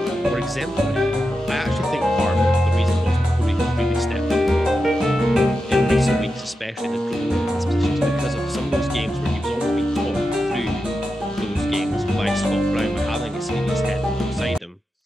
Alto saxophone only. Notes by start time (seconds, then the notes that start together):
Already playing: G4
0.09 F4
0.96 G4
1.49 G#4
1.84 D5
2.02 C5
2.38 C5
3.78 F4
4.31 G4
4.66 C5
4.84 A#4
5.02 A4
5.36 G4
5.72 G4
5.89 G4
6.08 B4
7.31 B3
7.50 C4
7.68 F4
7.85 A#4
8.03 D5
8.22 C#5
9.62 G4
9.79 A#3
9.98 D4
10.15 F4
10.33 G4
11.93 F4
12.10 A#4
12.27 D5
12.45 C5
13.51 A#4
13.69 A4